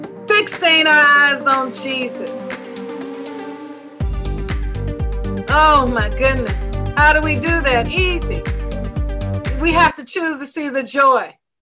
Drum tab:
CC |----------------|----------------|x---------------|----------------|
HH |--o---o---o---o-|--o---o---o-----|--o---o--oo---o-|--o---o---o---o-|
SH |x-xxxxxxxxxxx-xx|x-xxxxxxxxxx----|xxxxxxxxx-xxxxxx|xxxxxxxxx-xxxxxx|
CP |----x-------x---|----x-----------|----x-------x---|----x-------x---|
BD |o---o---o---o---|o---o---o-------|o---o---o---o---|o---o---o---o---|

CC |----------------|
HH |--o---o--oo---o-|
SH |xxxxxxxxx-xxxxxx|
CP |----x-------x---|
BD |o---o---o---o---|